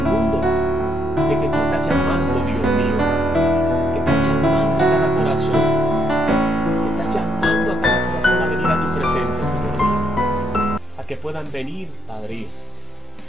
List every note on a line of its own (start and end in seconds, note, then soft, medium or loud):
0.00 1.86 D1 soft
0.00 1.86 D2 soft
0.00 1.90 C#4 medium
0.05 0.78 A2 soft
0.05 0.44 E4 medium
0.42 1.86 F#3 soft
0.42 1.19 F#4 medium
0.79 1.52 A2 soft
1.17 1.89 D3 soft
1.17 1.55 E4 medium
1.53 1.90 A2 soft
1.53 1.91 D4 medium
1.90 4.02 E1 medium
1.90 4.02 E2 medium
1.90 2.65 C#4 medium
2.28 2.97 B2 soft
2.64 4.03 G#3 soft
2.64 2.96 B3 medium
2.99 3.68 B2 soft
2.99 3.36 D4 medium
3.35 4.05 E3 medium
3.35 3.85 E4 medium
3.70 4.05 B2 medium
4.06 6.24 D1 medium
4.06 6.24 D2 medium
4.06 4.44 C#4 medium
4.43 5.16 A2 medium
4.43 4.78 E4 medium
4.79 6.25 F#3 medium
4.79 5.56 F#4 loud
5.18 5.89 A2 medium
5.53 6.26 D3 medium
5.53 6.11 E4 medium
5.91 6.27 A2 medium
6.10 6.27 D4 medium
6.28 7.81 A1 medium
6.28 7.04 A2 medium
6.28 8.21 C#4 medium
6.66 7.42 E3 medium
7.05 7.83 A2 medium
7.43 7.83 E3 medium
7.43 7.85 G#6 loud
7.84 8.61 B1 medium
7.84 8.62 B2 medium
7.84 8.26 A6 loud
8.24 8.64 F#3 medium
8.24 8.65 F#6 loud
8.64 10.78 E1 medium
8.64 10.78 E2 medium
8.64 9.05 E6 medium
9.03 10.51 B2 soft
9.03 9.82 D6 medium
9.42 10.78 D3 medium
9.79 10.54 G#3 medium
9.79 10.18 C6 medium
10.17 10.78 B3 medium
10.17 10.56 B5 medium
10.55 10.78 G#3 medium
10.55 10.78 E6 medium